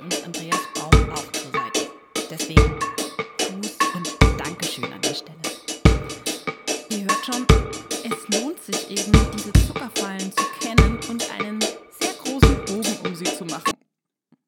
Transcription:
0.11 closed hi-hat
0.34 closed hi-hat
0.52 closed hi-hat, tambourine, high woodblock
0.75 closed hi-hat
0.92 kick, cross-stick, closed hi-hat
1.16 closed hi-hat
1.34 closed hi-hat, tambourine
1.57 high woodblock
1.75 closed hi-hat
2.16 closed hi-hat, tambourine
2.40 closed hi-hat
2.57 kick, cross-stick, closed hi-hat
2.81 closed hi-hat, high woodblock
2.98 closed hi-hat, tambourine
3.39 closed hi-hat
3.63 closed hi-hat
3.80 closed hi-hat, tambourine, high woodblock
4.05 closed hi-hat
4.21 kick, cross-stick, closed hi-hat
4.45 closed hi-hat
4.62 closed hi-hat, tambourine
5.03 closed hi-hat
5.44 closed hi-hat, tambourine
5.68 closed hi-hat
5.85 kick, cross-stick, closed hi-hat
6.09 closed hi-hat
6.26 closed hi-hat, tambourine
6.68 closed hi-hat
6.91 closed hi-hat
7.09 closed hi-hat, tambourine, high woodblock
7.32 closed hi-hat
7.49 kick, cross-stick, closed hi-hat
7.73 closed hi-hat
7.91 closed hi-hat, tambourine
8.32 closed hi-hat
8.72 closed hi-hat, tambourine
8.97 closed hi-hat
9.14 kick, cross-stick, closed hi-hat
9.38 closed hi-hat
9.55 kick, closed hi-hat, tambourine
9.96 closed hi-hat
10.19 closed hi-hat
10.37 closed hi-hat, tambourine, high woodblock
10.61 closed hi-hat
10.78 kick, cross-stick, closed hi-hat
11.02 closed hi-hat
11.19 closed hi-hat, tambourine
11.61 closed hi-hat
12.01 closed hi-hat, tambourine
12.25 closed hi-hat
12.43 kick, cross-stick, closed hi-hat
12.67 closed hi-hat
12.82 closed hi-hat, tambourine
13.25 closed hi-hat
13.49 closed hi-hat
13.66 closed hi-hat, tambourine, high woodblock

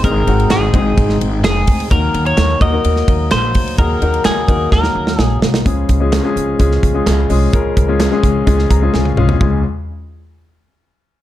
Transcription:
Already playing: G#2 G#3 C4 D#4 G#4
0.03 G#1 G#2 G#3 C4 D#4 G#4 A#4, kick, hi-hat pedal, ride
0.27 G#1 G#3 C4 D#4 F#4, ride
0.40 ride
0.50 G#1 G#4, snare, clap, ride
0.74 G#1 G#3 C4 D#4 G#4, kick, ride
0.98 G#1, kick, ride
1.09 snare
1.21 G#1, ride
1.44 F1 G#4, snare, clap, ride
1.67 D2, kick, open hi-hat, ride
1.80 ride
1.90 D#2 D#3 F#3 A#3 D#4 F#4 A#4, kick, hi-hat pedal, ride
2.14 D#2, ride
2.26 C#5, ride
2.38 D#2, snare, clap, ride
2.61 D#2 A#3 D#4 F#4 A#4 D#5, kick, ride
2.72 A#3 D#4 F#4 A#4
2.85 D#2, ride
2.96 snare
3.08 D#2, kick, ride
3.31 A#1 C5, snare, clap, ride
3.55 D2, kick, open hi-hat, ride
3.67 ride
3.78 D#2 D#3 A#3 D#4 F#4 G#4 A#4, kick, ride
4.01 D#2 A#3 D#4 F#4 A#4, ride
4.14 ride
4.25 D#2 G#4, snare, clap, ride
4.48 D#2 A#3 D#4 F#4 A#4, kick, ride
4.72 D#2 A#4, kick, snare
4.84 snare
4.95 D#2
5.07 snare
5.19 A#1 G#4, snare
5.42 C2, snare
5.54 snare
5.65 C#2 C#3 F3 G#3 C#4 F4 G#4, kick, closed hi-hat
5.89 C#2, kick, closed hi-hat
6.00 G#3 C#4 F4 G#4
6.13 snare, clap, closed hi-hat
6.24 G#3 C#4 F4 G#4
6.36 C#2, closed hi-hat
6.59 C#2 G#3 C#4 F4 G#4, kick, closed hi-hat
6.71 snare
6.83 C#2, kick, closed hi-hat
6.94 G#3 C#4 F4 G#4
7.06 C#2, snare, clap, closed hi-hat
7.29 C2 G#3 C#4 F4 G#4, open hi-hat
7.53 C#2 C#3 G#3 C#4 F4 A#4, kick, closed hi-hat
7.77 C#2, kick, closed hi-hat
7.88 G#3 C#4 F4 G#4
8.00 snare, clap, closed hi-hat
8.11 G#3 C#4 F4 G#4
8.23 C#2, kick, closed hi-hat
8.46 C#2 G#3 C#4 F4 G#4, kick, closed hi-hat
8.59 snare
8.70 C#2 A#5, kick, closed hi-hat
8.81 G#3 C#4 F4 G#4
8.94 C#2 G#5, snare
9.05 high tom
9.17 C2 G#3 C#4 F4 G#4 F5, mid tom
9.29 floor tom
9.41 C#2 F3 G#3 C#4 F4 G#4, kick, floor tom

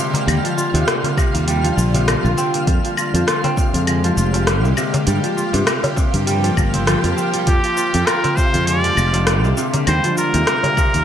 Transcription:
Already playing: C3 D3 G#3 A#3 C4 F4 G4 F5
0.14 A#3, open hi-hat, darbuka tek, darbuka dum, shaker
0.27 D#2 G3 F4, open hi-hat, claves, shaker
0.44 F3, open hi-hat, shaker
0.57 F4, shaker
0.74 D#2 C3, open hi-hat, shaker
0.87 A#3, cross-stick, open hi-hat, shaker
1.04 C3, open hi-hat, darbuka tek, darbuka dum, shaker
1.17 C3, kick, darbuka ka, claves, shaker
1.34 D#2 A#3, open hi-hat, shaker
1.48 G3, open hi-hat, shaker
1.64 F3, open hi-hat, shaker
1.77 A#1 F4, shaker
1.94 C3, open hi-hat, darbuka dum, shaker
2.07 F3, cross-stick, open hi-hat, claves, shaker
2.24 A#1 F4, shaker
2.37 C4, shaker
2.54 A#3, open hi-hat, shaker
2.67 F2 F3 G#3 G4, kick, open hi-hat, shaker
2.84 F3, open hi-hat, shaker
2.97 F4, claves, shaker
3.14 F2 F3, open hi-hat, darbuka ka, shaker
3.27 F4, cross-stick, open hi-hat, shaker
3.44 C4, open hi-hat, darbuka tek, darbuka dum, shaker
3.56 C3, kick, darbuka ka, shaker
3.73 F2 F3, open hi-hat, darbuka dum, shaker
3.87 G#3, open hi-hat, claves, shaker
4.04 F3, open hi-hat, shaker
4.17 F1 F4, shaker
4.33 F3, open hi-hat, darbuka ka, darbuka tek, shaker
4.47 A#3, cross-stick, open hi-hat, shaker
4.64 C2 C3, darbuka ka, shaker
4.77 C3, claves, shaker
4.94 A#3, open hi-hat, darbuka tek, darbuka dum, shaker
5.07 G2 F3 G3 A#3, open hi-hat, shaker
5.23 F3, open hi-hat, shaker
5.37 F4, shaker
5.53 G2 C3, open hi-hat, darbuka ka, shaker
5.66 A#3, cross-stick, open hi-hat, claves, shaker
5.83 C3, open hi-hat, darbuka tek, darbuka dum, shaker
5.96 C3, kick, darbuka ka, shaker
6.13 G2 A#3, open hi-hat, darbuka dum, shaker
6.26 G3, open hi-hat, shaker
6.43 F3, open hi-hat, darbuka tek, shaker
6.57 G1 F3, kick, darbuka tek, claves, shaker
6.74 C4, open hi-hat, darbuka dum, shaker
6.87 F3, cross-stick, open hi-hat, shaker
7.03 F2 F3, open hi-hat, shaker
7.17 C4, darbuka tek, shaker
7.34 G3, open hi-hat, shaker
7.47 F2 D3 F3 G#3 G4 F5, kick, open hi-hat, shaker
7.64 F3, open hi-hat, shaker
7.77 F4, shaker
7.94 F2 F3, open hi-hat, darbuka ka, shaker
8.06 F4 A#4, cross-stick, open hi-hat, claves, shaker
8.24 C4, open hi-hat, darbuka tek, darbuka dum, shaker
8.36 C3 C5, kick, darbuka ka, shaker
8.53 F2 F3, open hi-hat, darbuka dum, shaker
8.67 G#3 D5, open hi-hat, shaker
8.83 F3, open hi-hat, shaker
8.97 F1 F4, claves, shaker
9.13 F3, open hi-hat, darbuka ka, darbuka tek, shaker
9.27 A#3, cross-stick, open hi-hat, shaker
9.43 C2 C3, darbuka ka, shaker
9.57 C3, shaker
9.74 A#3, open hi-hat, darbuka tek, darbuka dum, shaker
9.87 D#2 G3 F4 C5, open hi-hat, claves, shaker
10.04 F3, open hi-hat, shaker
10.17 F4 A#4, shaker
10.34 D#2 C3, open hi-hat, shaker
10.47 A#3, cross-stick, open hi-hat, shaker
10.63 C3, open hi-hat, darbuka tek, darbuka dum, shaker
10.77 C3, kick, darbuka ka, claves, shaker
10.94 D#2 A#3, open hi-hat, shaker

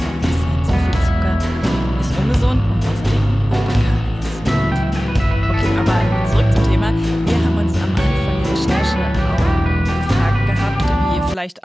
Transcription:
Already playing: D2 E2 B2 C#4
0.01 snare
0.22 E1 E2 C#3, snare, closed hi-hat
0.68 E1 E2 C#3 F#3 G#3 B3 F#4 D5, kick, snare, closed hi-hat
0.73 B3
0.92 E1 E2 B2 E4, kick, closed hi-hat
1.40 snare, closed hi-hat
1.63 B1 E2 C#3 F#3 G#3 B3 E4 D5, snare, closed hi-hat
2.10 C#2 E2 C#3, snare, closed hi-hat
2.34 G#1 E2 B2, kick, closed hi-hat
2.81 snare, closed hi-hat
3.04 G#1 E2 C#3, snare, closed hi-hat
3.51 E2 C#3 G3 A3 B3 C#4 F#4, snare
3.68 snare
3.74 A1 A2 E3, kick, snare, closed hi-hat
4.22 snare, closed hi-hat
4.45 C#2 A2 E3 F#3 A3 B3 C#4 E4 E5, snare, closed hi-hat
4.72 G5
4.83 E5
4.92 A2 F#3 G5, snare, closed hi-hat
5.08 B4
5.15 G1 A2 E3, kick, closed hi-hat
5.20 E5
5.31 B4
5.43 E5
5.54 A4
5.62 G3 A3 B3 C#4 E4 G4 B4 C#5, snare, closed hi-hat
5.66 B4
5.77 A#4
5.85 A1 A2 F#3 B4 C#5 G5, snare, closed hi-hat
5.90 A4
6.01 B4
6.12 G4
6.24 E4
6.32 A1 A2 F#3, kick, snare, closed hi-hat
6.56 A1 A2 E3 G3 A3 B3 C#4 E4, kick, snare, closed hi-hat
7.03 snare, closed hi-hat
7.26 E2 A2 E3 F#3 A3 B3 C#4 E4, snare, closed hi-hat
7.73 F#2 A2 F#3, snare, closed hi-hat
7.96 C#2 A2 E3 G4 B4 C#5, kick, snare, closed hi-hat
8.44 G3 A3 B3 C#4 E4, snare, closed hi-hat
8.67 D2 A2 F#3 B4 C#5 G5, snare, closed hi-hat
8.71 A4
8.96 B4
9.14 A2 F#3, kick, snare, closed hi-hat
9.19 G4
9.38 E1 E2 B2 F#3 G#3 B3 D4 E4 G4, kick, snare, closed hi-hat
9.66 B4
9.85 G4, snare, closed hi-hat
10.09 G#1 E2 C#3 G4, snare, closed hi-hat
10.35 B4
10.56 E2 C#3 G4, snare, closed hi-hat
10.80 D2 E2 B2 D4, kick, snare, closed hi-hat
11.26 F#4 G#4 D5, snare, closed hi-hat

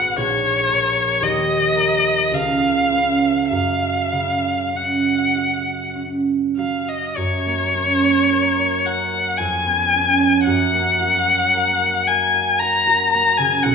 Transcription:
Already playing: G#1 D#4 F#4 B4 F#5
0.17 A#1 C#5
0.68 A#3 A#4
1.21 D#2 D#5
1.75 A#3 A#4
2.31 C#2 F5
2.90 C#4 B4
3.51 F#2 F5
4.12 C#3
4.74 C#4 F#5
5.35 F#4
5.95 C#4
6.57 F#3 F5
6.88 D#5
7.16 F#2 C#5
7.46 A#3
7.74 C#4
8.03 C#5
8.31 A#4
8.58 C#5
8.86 A#4 F#5
9.14 C#5
9.38 F2 G#5
9.65 B3
9.93 C#4
10.19 C#5
10.44 F#2 F#5
10.73 A#3
11.00 F#4
11.28 C#5
11.54 A#4
11.81 F#5
12.07 A#4 G#5
12.34 F#5
12.59 A#4 A#5
12.87 F#4
13.12 A#3 A#5
13.37 C#3 G#5
13.63 B1 F#5

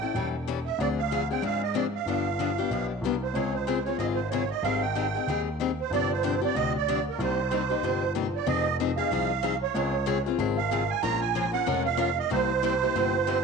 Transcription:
Already playing: G5
0.02 C#4 E4 A4
0.14 E1 E3 G3 C#4 E4 A4
0.47 E3 G3 C#4 E4 A4
0.66 E5
0.78 D2 D3 F3 C4 D4 G#4 D5
0.99 F5
1.11 D3 F3 C4 D4 G#4
1.31 C4 D4 G#4 G5
1.42 G#2 D3 F3 C4 D4 G#4 F5
1.63 D#5
1.74 D3 F3 C4 D4 G#4 D5
1.95 F5
2.06 G1 D3 F3 B3 D4 G4
2.39 D3 F3 B3 D4 G4
2.58 B3 D4 G4
2.70 B1 D3 F3 B3 D4 G4
3.01 C2 D3 F3 B3
3.05 D4 G4
3.23 C5
3.33 C#2 C#3 G#3 C4 F4 G#4 C#5
3.54 C5
3.67 C#3 G#3 C4 F4 G#4
3.85 C4 F4 G#4 C#5
3.98 G#1 C#3 G#3 C4 F4 G#4 D#5
4.15 C5
4.30 C#3 G#3 C4 F4 G#4 C#5
4.51 D#5
4.63 G#1 D#3 G3 C4 D#4 G#4 F5
4.82 G5
4.95 D#3 G3 C4 D#4 G#4
5.15 C4 D#4 G#4
5.27 D#2 D#3 G3 C4 D#4 G#4
5.60 D#3 G3 C4 D#4 G#4
5.81 C5
5.90 G1 C3 F3 C4 D4 G4 D5
6.13 C5
6.23 C3 F3 C4 D4 G4
6.42 C4 D4 G4 D5
6.54 D2 C3 F3 C4 D4 G4 D#5
6.77 D5
6.88 C3 F3 C4 D4 G4
7.09 A#4
7.19 C2 C3 G3 A#3 D#4 G4
7.23 C5
7.51 C3 G3 A#3 D#4 G4
7.70 A#3 D#4 G4
7.83 G1 C3 G3 A#3 D#4 G4
8.15 C3 G3 A#3 D#4 G4
8.36 D5
8.46 F1 F3 C4 D#4 G#4 D#5
8.80 F3 C4 D#4 G#4
8.97 C4 D#4 G#4 F5
9.11 C2 F3 C4 D#4 G#4
9.43 F3 C4 D#4 G#4
9.62 C#5
9.74 C#2 C#3 G#3 C4 F4 G#4
10.06 C#3 G#3 C4 F4 G#4
10.26 C4 F4 G#4
10.38 G#1 C#3 G#3 C4 F4 G#4
10.58 F5
10.71 C#3 G#3 C4 F4 G#4
10.90 G#5
11.03 A#1 F3 G#3 C#4 F4 A#4 A#5
11.21 G#5
11.35 F3 G#3 C#4 F4 A#4
11.52 C#4 F4 A#4 F#5
11.66 F1 F3 G#3 C#4 F4 A#4
11.85 F5
11.97 F3 G#3 C#4 F4 A#4
12.19 D#5
12.30 C2 C3 G3 A#3 E4 G4 C5
12.63 C3 G3 A#3 E4 G4
12.82 A#3 E4 G4
12.95 G1 C3 G3 A#3 E4 G4
13.27 C3 G3 A#3 E4 G4

